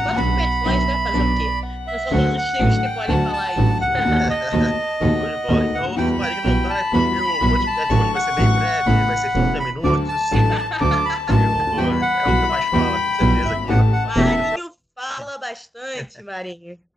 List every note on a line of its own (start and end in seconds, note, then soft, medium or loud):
0.00 0.06 G#1 soft
0.00 0.16 A1 medium
0.00 0.19 F#5 medium
0.00 0.19 A#5 medium
0.06 0.12 A1 soft
0.12 0.18 A#1 medium
0.17 0.35 B1 medium
0.17 0.33 D3 medium
0.17 0.33 F#3 medium
0.17 0.33 B3 medium
0.17 0.33 D4 medium
0.17 0.33 F#4 medium
0.17 0.67 F#5 medium
0.17 1.59 B5 loud
0.65 0.83 B1 medium
0.65 0.81 D3 medium
0.65 0.81 F#3 medium
0.65 0.81 B3 medium
0.65 0.81 D4 medium
0.65 0.81 F#4 medium
0.65 1.15 E5 medium
1.13 1.32 B1 medium
1.13 1.30 D3 medium
1.13 1.30 F#3 medium
1.13 1.29 B3 medium
1.13 1.30 B3 medium
1.13 1.29 D4 medium
1.13 1.30 F#4 medium
1.13 1.64 D5 medium
1.63 2.11 F#5 medium
1.88 2.13 E5 medium
2.11 2.32 D2 medium
2.11 2.32 D3 medium
2.11 2.32 F#3 medium
2.11 2.32 A3 medium
2.11 2.32 D4 medium
2.11 2.32 F#4 medium
2.11 4.06 F#5 medium
2.11 2.35 F#5 medium
2.37 2.87 F#5 medium
2.59 2.81 A1 medium
2.59 2.81 A2 medium
2.59 2.80 D3 medium
2.59 2.80 F#3 medium
2.59 2.80 A3 medium
2.59 2.81 A3 medium
2.59 2.81 D4 medium
2.59 2.81 F#4 medium
2.84 3.09 G5 medium
3.08 3.29 D2 medium
3.08 3.29 D3 medium
3.08 3.29 F#3 medium
3.08 3.29 A3 medium
3.08 3.29 D4 medium
3.08 3.29 F#4 medium
3.08 3.31 A5 medium
3.33 3.78 A5 medium
3.57 3.77 A1 medium
3.57 3.78 A2 medium
3.57 3.77 D3 medium
3.57 3.77 F#3 medium
3.57 3.77 A3 medium
3.57 3.78 A3 medium
3.57 3.77 D4 medium
3.57 3.77 F#4 medium
3.57 3.78 F#4 medium
3.81 4.05 C#2 soft
3.81 4.26 F#5 medium
3.87 3.93 C2 soft
3.93 3.99 C#2 medium
3.99 4.05 D2 medium
4.04 4.25 D#2 medium
4.04 4.26 D#2 medium
4.04 4.25 D#3 medium
4.04 4.25 A3 medium
4.04 4.25 B3 medium
4.04 4.25 D#4 medium
4.04 4.25 F#4 medium
4.04 4.25 A4 medium
4.04 5.04 A5 medium
4.30 5.78 D#5 medium
4.52 4.73 D#2 medium
4.52 4.74 D#2 medium
4.52 4.73 D#3 medium
4.52 4.73 A3 medium
4.52 4.73 B3 medium
4.52 4.73 D#4 medium
4.52 4.73 F#4 medium
4.52 4.73 A4 medium
5.00 5.21 D#2 medium
5.00 5.22 D#2 medium
5.00 5.21 D#3 medium
5.00 5.21 A3 medium
5.00 5.21 B3 medium
5.00 5.22 B3 medium
5.00 5.22 D#4 medium
5.00 5.21 F#4 medium
5.00 5.22 A4 medium
5.00 6.00 F#5 medium
5.48 5.70 D#2 medium
5.48 5.70 D#3 medium
5.48 5.70 A3 medium
5.48 5.70 B3 medium
5.48 5.70 D#4 medium
5.48 5.70 F#4 medium
5.48 5.70 A4 medium
5.73 5.96 D2 soft
5.73 5.85 F#5 medium
5.80 5.86 C#2 soft
5.85 5.91 D2 medium
5.91 5.97 D#2 medium
5.96 6.17 E2 medium
5.96 6.18 E2 medium
5.96 6.17 E3 medium
5.96 6.17 G3 medium
5.96 6.17 B3 medium
5.96 6.18 E4 medium
5.96 6.18 F#4 medium
5.96 6.09 G5 medium
5.96 6.45 B5 medium
6.22 6.71 G5 medium
6.44 6.65 B1 medium
6.44 6.66 B1 medium
6.44 6.65 B2 medium
6.44 6.65 E3 medium
6.44 6.65 G3 medium
6.44 6.66 G3 medium
6.44 6.65 B3 medium
6.44 6.66 E4 medium
6.44 6.65 F#4 medium
6.44 6.66 F#4 medium
6.44 7.91 B5 loud
6.70 6.92 A5 medium
6.93 7.14 E2 medium
6.93 7.14 E3 medium
6.93 7.14 G3 medium
6.93 7.14 B3 medium
6.93 7.14 E4 medium
6.93 7.14 F#4 medium
6.93 7.04 B5 medium
7.19 7.68 B5 loud
7.41 7.62 B1 medium
7.41 7.62 B2 medium
7.41 7.62 E3 medium
7.41 7.62 G3 medium
7.41 7.62 B3 medium
7.41 7.62 E4 medium
7.41 7.62 F#4 medium
7.67 8.11 A5 medium
7.89 8.10 A1 medium
7.89 8.10 A2 medium
7.89 8.10 D3 medium
7.89 8.10 F#3 medium
7.89 8.10 A3 medium
7.89 8.11 A3 medium
7.89 8.11 D4 medium
7.89 8.11 F#4 medium
7.89 8.88 C#6 loud
8.15 9.56 F#5 medium
8.38 8.58 A1 medium
8.38 8.59 A1 medium
8.38 8.59 A2 medium
8.38 8.59 D3 medium
8.38 8.59 F#3 medium
8.38 8.59 A3 medium
8.38 8.59 D4 medium
8.38 8.59 F#4 medium
8.86 9.07 A1 medium
8.86 9.07 A2 medium
8.86 9.07 C#3 medium
8.86 9.07 A3 medium
8.86 9.07 B3 medium
8.86 9.07 C#4 medium
8.86 9.07 E4 medium
8.86 9.08 A4 medium
8.86 9.60 B5 medium
9.35 9.56 E1 medium
9.35 9.56 E2 medium
9.35 9.56 C#3 medium
9.35 9.56 A3 medium
9.35 9.56 B3 medium
9.35 9.56 C#4 medium
9.35 9.56 E4 medium
9.35 9.56 A4 medium
9.60 9.71 B5 medium
9.83 10.04 D2 medium
9.83 10.04 D3 medium
9.83 10.04 F#3 medium
9.83 10.04 A3 medium
9.83 10.04 D4 medium
9.83 10.05 F#4 medium
9.83 11.79 A5 loud
9.83 9.95 D6 medium
10.08 10.56 A5 medium
10.31 10.52 A1 medium
10.31 10.53 A1 medium
10.31 10.52 A2 medium
10.31 10.52 D3 medium
10.31 10.52 F#3 medium
10.31 10.52 A3 medium
10.31 10.53 A3 medium
10.31 10.53 D4 medium
10.31 10.52 F#4 medium
10.31 10.53 F#4 medium
10.57 10.68 A5 medium
10.81 11.01 D2 medium
10.81 11.01 D3 medium
10.81 11.01 F#3 medium
10.81 11.01 A3 medium
10.81 11.01 D4 medium
10.81 11.01 F#4 medium
10.81 11.06 D6 medium
11.05 11.16 B5 medium
11.29 11.49 A1 medium
11.29 11.49 A2 medium
11.29 11.49 D3 medium
11.29 11.49 F#3 medium
11.29 11.50 A3 medium
11.29 11.50 D4 medium
11.29 11.49 F#4 medium
11.29 11.50 F#4 medium
11.29 11.79 A5 medium
11.53 11.77 D2 medium
11.60 11.66 C#2 soft
11.67 11.72 D2 medium
11.72 11.78 D#2 medium
11.77 11.97 E2 medium
11.77 11.98 E2 medium
11.77 11.98 E3 medium
11.77 11.98 G3 medium
11.77 11.98 B3 medium
11.77 11.98 E4 medium
11.77 11.98 F#4 medium
11.77 11.88 G5 medium
11.77 13.70 B5 loud
12.02 12.46 F#5 medium
12.25 12.46 B1 medium
12.25 12.46 B2 medium
12.25 12.46 E3 medium
12.25 12.45 G3 medium
12.25 12.46 G3 medium
12.25 12.46 B3 medium
12.25 12.45 E4 medium
12.25 12.46 F#4 medium
12.49 12.60 E5 medium
12.73 12.93 E2 medium
12.73 12.94 E2 medium
12.73 12.94 E3 medium
12.73 12.93 G3 medium
12.73 12.94 B3 medium
12.73 12.93 E4 medium
12.73 12.93 F#4 medium
12.73 12.94 F#4 medium
12.73 13.47 G5 medium
13.20 13.41 B1 medium
13.20 13.41 B1 loud
13.20 13.41 B2 medium
13.20 13.41 E3 medium
13.20 13.41 G3 medium
13.20 13.41 B3 medium
13.20 13.41 E4 medium
13.20 13.41 F#4 medium
13.45 13.68 G1 medium
13.45 13.56 E5 medium
13.51 13.57 F#1 soft
13.57 13.63 G1 medium
13.64 13.69 G#1 medium
13.68 13.89 A1 medium
13.68 13.89 A2 medium
13.68 13.89 E3 medium
13.68 13.89 A3 medium
13.68 13.89 C#4 medium
13.68 13.89 G4 medium
13.68 13.80 F#5 medium
13.68 14.56 A5 medium
13.93 14.03 F#5 medium
14.16 14.37 E1 medium
14.16 14.37 E2 medium
14.16 14.36 E3 medium
14.16 14.36 A3 medium
14.16 14.37 A3 medium
14.16 14.37 C#4 medium
14.16 14.37 G4 medium
14.16 14.56 E5 medium